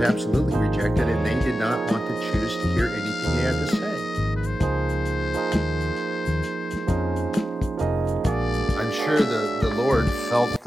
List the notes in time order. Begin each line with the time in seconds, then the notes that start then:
Already playing: F3 A#3 D#4 G#4 A#4 C5 G5
0.05 finger snap, snare, closed hi-hat, shaker
0.34 C2, kick, closed hi-hat, shaker
0.51 G#1 F3 A#3 D#4 G#4, closed hi-hat, shaker
0.55 C5
0.79 A#1, closed hi-hat, shaker
0.97 D#2 F3 A#3 D#4 G#4 C#5, kick, crash, shaker
1.01 C#5
1.25 snare, closed hi-hat, shaker
1.41 kick, closed hi-hat, shaker
1.70 F3 A#3 D#4 G#4, closed hi-hat, shaker
1.74 C5
1.87 D#5, finger snap, snare, closed hi-hat, shaker
2.16 closed hi-hat, shaker
2.31 muted fingered electric bass stroke, kick, closed hi-hat
2.62 F2, closed hi-hat, shaker
2.78 F5, kick, closed hi-hat, shaker
3.06 closed hi-hat, shaker
3.23 D#2 F3 A#3 D#4 G#4, closed hi-hat, shaker
3.27 A#4
3.52 closed hi-hat, shaker
3.69 D#5, finger snap, closed hi-hat, shaker
3.73 snare
3.97 closed hi-hat, shaker
4.14 G#1, closed hi-hat, shaker
4.36 B4
4.43 C5, closed hi-hat, shaker
4.60 C#2 F3 A#3 D#4 G#4 C5, kick, closed hi-hat, shaker
4.89 closed hi-hat, shaker
5.05 closed hi-hat, shaker
5.34 F3 A#3 D#4 G#4 A#4, closed hi-hat, shaker
5.52 D#2, finger snap, snare, closed hi-hat, shaker
5.80 closed hi-hat, shaker
5.96 closed hi-hat
6.26 D#2, closed hi-hat, shaker
6.43 closed hi-hat, shaker
6.71 muted fingered electric bass stroke, closed hi-hat, shaker
6.76 snare
6.87 F2 F3 A#3 C#4 D#4 G#4, kick, closed hi-hat, shaker
7.16 closed hi-hat, shaker
7.33 finger snap, snare, closed hi-hat, shaker
7.61 kick, closed hi-hat, shaker
7.77 F1 F3 A#3 D#4 G#4, closed hi-hat, shaker
7.82 D#5
8.07 closed hi-hat, shaker
8.24 A#1 G#3 A#3 D4 F#4 G#4 D5, kick, closed hi-hat, shaker
8.54 closed hi-hat, shaker
8.58 snare
8.69 kick, closed hi-hat, shaker
8.98 A#3 D4 F#4 G#4 C#5, closed hi-hat, shaker
9.08 D5
9.16 E5, finger snap, snare, closed hi-hat, shaker
9.44 closed hi-hat, shaker
9.60 D5, muted fingered electric bass stroke, kick, closed hi-hat
9.90 C#2, closed hi-hat, shaker
10.07 kick, closed hi-hat, shaker
10.35 closed hi-hat, shaker
10.40 snare
10.53 A#3, closed hi-hat, shaker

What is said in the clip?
absolutely rejected, and they did not want to choose to hear anything he had to say. I'm sure the, the Lord felt